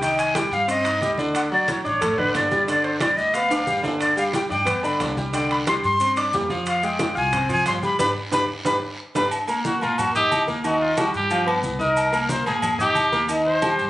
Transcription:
Already playing: C2
0.01 D#3 D#4 D#5 G5, high conga, high timbale, long guiro, maracas
0.18 G#5, high conga, high timbale, maracas
0.34 G3 G4 G5, high conga, high timbale, short guiro, maracas
0.51 G2 F5, short guiro, maracas
0.68 C4 C5 D#5 C6, high conga, high timbale, long guiro, maracas
0.85 D#4 D#5 D#6, high conga, high timbale, maracas
1.01 D2 G3 G4 G5, high conga, short guiro, maracas
1.18 D3 D4 D5, high conga, short guiro, maracas
1.35 F#5, high conga, high timbale, long guiro, maracas
1.52 F#3 F#4 D5 F#5, high conga
1.68 C#5, high conga, high timbale, short guiro, maracas
1.84 A1 D4 C#5 D5 D6, high conga, short guiro, maracas
2.01 A3 A4 A5, high conga, low conga, high timbale, long guiro, maracas
2.18 D3 D4 B4 D5, high conga, low conga
2.35 G1 D5, high conga, high timbale, low timbale, short guiro, maracas
2.51 G3 G4 G5, high conga, short guiro, maracas
2.67 D3 D4 D5, high conga, high timbale, long guiro, maracas
2.84 C5, high conga, high timbale
3.00 G3 G4 D5 G5, high conga, high timbale, short guiro, maracas
3.17 D2 D#5, short guiro, maracas
3.33 B3 B4 F5 B5, high conga, high timbale, long guiro, maracas
3.51 D4 D5 D6, high conga, high timbale, maracas
3.67 G1 G3 G4 G5, high conga, short guiro, maracas
3.82 D3 D4 D5, high conga, low timbale, short guiro, maracas
4.00 D5, high conga, high timbale, long guiro, maracas
4.16 G3 G4 F5 G5, high conga, maracas
4.33 G5, high conga, high timbale, short guiro, maracas
4.49 G2 D4 D5 G5 D6, high conga, short guiro, maracas
4.65 B3 B4 B5, high conga, low conga, high timbale, long guiro, maracas
4.83 D3 D4 D5 B5, high conga, maracas
5.00 C2, high conga, high timbale, low timbale, short guiro, maracas
5.17 G3 G4 G5, high conga, short guiro, maracas
5.33 D3 D4 D5 G5, high timbale, long guiro, maracas
5.50 B5, high conga, high timbale
5.67 G3 G4 G5 C6, high conga, high timbale, short guiro, maracas
5.84 G2 C6, short guiro, maracas
6.00 C4 C5 C6, high conga, high timbale, long guiro, maracas
6.16 D4 D5 D6, high conga, high timbale, maracas
6.33 F2 G3 G4 G5, high conga, low timbale, short guiro, maracas
6.50 F3 F4 F5, high conga, short guiro, maracas
6.66 F5, high conga, high timbale, long guiro, maracas
6.83 G#3 G#4 F5 G5, high conga, maracas
6.99 high conga, high timbale, short guiro, maracas
7.15 C2 F4 F5 G#5 F6, high conga, short guiro, maracas
7.33 C4 C5 C6, high conga, low conga, high timbale, long guiro, maracas
7.49 F3 F4 F5 G#5, high conga, low conga, maracas
7.65 G1 C6, high conga, high timbale, low timbale, short guiro, maracas
7.83 G3 G4 G5 B5, high conga, short guiro, maracas
7.99 G1 D4 G4 B4 B5, high conga, high timbale, long guiro, maracas
8.32 G1 D4 G4 B4 B5, high conga, high timbale, maracas
8.65 G1 D4 G4 B4 B5, high conga, high timbale, long guiro, maracas
9.15 G1 D4 G4 B4 B5, high conga, high timbale, long guiro, maracas
9.31 high conga, low agogo, long guiro, maracas
9.47 A#3 A#4 A#5, high conga, low agogo, maracas
9.65 F#4, high conga, short guiro, maracas
9.81 A#1 A#3 F4 A#4 A#5, high conga, low agogo, short guiro, maracas
9.98 F#4, high conga, low conga, low agogo, long guiro, maracas
10.15 D#4 G4 D#5 D#6, high conga, low conga, maracas
10.31 D#2, high conga, low agogo, short guiro, maracas
10.47 A#3 A#4 A#5, high conga, short guiro, maracas
10.64 D#3 D#4 F#4 D#5, high conga, low agogo, long guiro, maracas
10.81 F4, high conga
10.97 G3 F#4 G4 G5, high conga, low agogo, short guiro, maracas
11.14 G2 G4, short guiro, maracas
11.30 F3 F4 F5, high conga, low agogo, long guiro, maracas
11.46 B3 B4 B5, high conga, low agogo
11.63 C2, high conga, short guiro, maracas
11.79 D#4 A#4 D#5 D#6, high conga, short guiro, maracas
11.96 high conga, low agogo, long guiro, maracas
12.12 A#3 A#4 A#5, high conga, low agogo, maracas
12.29 C5, high conga, short guiro, maracas
12.46 A#1 A#3 G#4 A#4 A#5, high conga, low agogo, short guiro, maracas
12.62 high conga, low conga, low agogo, long guiro, maracas
12.79 D#4 G4 D#5 D#6, high conga, low conga, maracas
12.95 D#2, high conga, low agogo, short guiro, maracas
13.12 A#3 A#4 A#5, high conga, short guiro, maracas
13.29 D#3 D#4 D#5, low agogo, long guiro, maracas
13.46 C5, high conga
13.62 G3 G4 G5, high conga, low agogo, short guiro, maracas
13.79 G2, short guiro, maracas

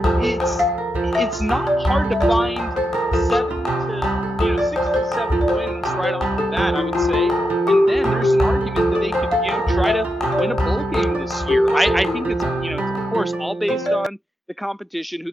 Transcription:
Already playing: F4 G4 A4
0.04 F3 A4, calabash thump, calabash click
0.23 A4 D5
0.40 C5, calabash click
0.50 calabash thump
0.59 A4 F5
0.69 calabash click
0.78 A#4
0.95 F3 A4, calabash thump
1.04 calabash click
1.13 E5, calabash click
1.31 F4, calabash click
1.40 calabash thump
1.49 C3 G4, calabash click
1.67 D5
1.85 G3, calabash thump, calabash click
2.04 A4
2.13 E5
2.21 F3 D5, calabash thump, calabash click
2.31 calabash click
2.41 D5
2.56 C5, calabash click
2.67 calabash thump
2.76 A4 C5, calabash click
2.84 calabash click
2.93 A#4, calabash click
3.12 F3 A4, calabash thump
3.30 A4, calabash click
3.39 calabash click
3.51 F4
3.57 calabash thump
3.65 C3 G4, calabash click
3.84 calabash click
3.93 calabash click
4.02 G3, calabash thump, calabash click
4.11 calabash click
4.23 A4
4.39 F3 A4, calabash thump, calabash click
4.58 D5
4.76 C5, calabash click
4.84 D5, calabash thump
4.94 A4 C5
5.03 calabash click
5.12 A#4, calabash click
5.30 F3 A4, calabash thump
5.39 D5, calabash click
5.48 C5, calabash click
5.66 F4, calabash click
5.84 C3 G4, calabash click
6.03 C5
6.21 G3, calabash thump, calabash click
6.38 A4
6.57 F3, calabash thump, calabash click
6.76 E4 D5
6.93 F4 C5, calabash click
7.02 calabash thump
7.13 F4 A4
7.21 calabash click
7.30 A#4, calabash click
7.50 F3 A4
7.57 calabash click
7.67 G4, calabash click
7.86 F4, calabash click
7.95 calabash thump
8.04 C3 G4, calabash click
8.22 G4
8.40 G3, calabash thump, calabash click
8.61 A4
8.76 F3 A4, calabash thump, calabash click
8.95 A4 D5
9.12 C5, calabash click
9.21 calabash thump
9.31 A4 F5
9.40 calabash click
9.49 A#4, calabash click
9.67 F3 A4, calabash thump
9.75 calabash click
9.84 E5, calabash click
10.03 F4, calabash click
10.11 calabash thump
10.21 C3 G4, calabash click
10.32 D5
10.39 C5
10.58 G3, calabash thump, calabash click
10.79 A4
10.94 F3 A4, calabash thump, calabash click
11.15 D5
11.31 C5, calabash click
11.41 calabash thump
11.48 G4 A4
11.68 A#4, calabash click
11.86 F3 A4, calabash thump, calabash click
11.95 calabash click
12.05 E4, calabash click
12.25 F3
12.32 calabash thump
12.40 C3 G4, calabash click
12.60 calabash thump
12.78 G3, calabash click
12.95 A4, calabash click
13.15 F3
13.33 D5
13.68 C4 C5
13.86 D5

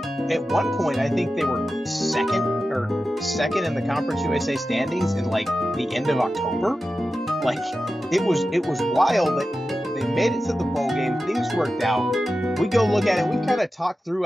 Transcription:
0.03 C#3 C#5
0.18 B3 C#4 E4
0.34 B3 C#4 E4
0.49 G#2 B4
0.64 B3 C#4 E4
0.79 B3 C#4 E4
0.94 A#2 C#5
1.11 A#3 C#4 G#4
1.26 A#3 C#4 G#4
1.40 F2 D#5
1.56 A#3 C#4 G#4
1.68 A#3 C#4 G#4 C#5
1.85 D#3
2.00 A#3 D#4 G4
2.13 A#3 D#4 G4 B4
2.28 A#2 D#5
2.44 A#3 D#4 G4
2.60 A#3 D#4 G4
2.75 G#2
2.89 B3 D#4 G#4
3.04 B3 D#4 G#4
3.17 F2 F4
3.34 A3 D#4 F4
3.50 A3 D#4 F4 D#5
3.65 A#2 C#5
3.81 A#3 C4 C#4
3.96 A#3 C4 C#4 C5
4.10 F2 A#4
4.26 A#3 C4 C#4
4.40 A#3 C4 C#4 C#5
4.54 C3 C5
4.69 A#3 C4 E4
4.84 A#3 C4 E4 A#4
4.99 G2 E5
5.15 A#3 C4 E4
5.30 A#3 C4 E4 C5
5.45 F2 D#5
5.60 A3 D#4 F4
5.74 A3 D#4 F4 C#5
5.91 C3 C5
6.05 A3 D#4 F4 A#4
6.20 A3 D#4 F4 A4
6.35 F2 A#4
6.51 A#3 D4 F4
6.66 A#3 D4 F4
6.81 F2 D5
6.98 A#3 D4 F4
7.11 A#3 D4 F4 C5
7.26 D#3 D#5
7.42 C#4 D#4 F#4 F5
7.56 C#4 D#4 F#4 F#5
7.72 A#2 D#5
7.87 C#4 D#4 F#4 C#5
8.02 C#4 D#4 F#4 C5
8.18 F#3 A#4
8.33 C#4 F#4 A#4
8.48 C#4 F#4 A#4
8.63 C#3 F#4
8.79 C#4 F#4 A#4
8.94 C#4 F#4 A#4
9.08 F3 C5
9.24 D#4 F4 A4 D#5
9.39 D#4 F4 A4 C5
9.53 C3 A4
9.69 D#4 F4 A4 C#5
9.84 D#4 F4 A4 C5
10.00 A#2 A#4
10.15 A#3 C4 C#4
10.30 A#3 C4 C#4
10.45 F2
10.60 A#3 C4 C#4 A#4
10.76 A#3 C4 C#4 F4 F5
10.89 D#3 F#4
11.06 D#4 F4 F#4
11.20 D#4 F4 F#4 G#4
11.35 A#2 F#4
11.50 D#4 F4 F#4 G#4
11.65 D#4 F4 F#4 A#4
11.80 B2 B4
11.96 B3 D#4 F#4
12.11 B3 D#4 F#4 G#4
12.26 F#2 F#4
12.42 B3 D#4 F#4
12.56 B3 D#4 F4 F#4
12.72 G#2 F#4
12.86 G#3 B3 D#4
13.01 G#3 B3 D#4 G#4
13.17 D#3 F#4
13.32 G#3 B3 D#4
13.48 G#3 B3 D#4 G#4

